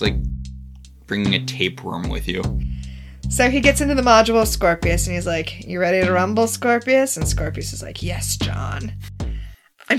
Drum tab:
HH |xxxxxxxxxxxx|xxxxxxxxxxxx|
SD |---o-----o--|---o-----o-o|
BD |o----oo----o|o-----o----o|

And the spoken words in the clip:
like bringing a tapeworm with you. So he gets into the module of Scorpius and he's like, You ready to rumble, Scorpius? And Scorpius is like, Yes, John. I'm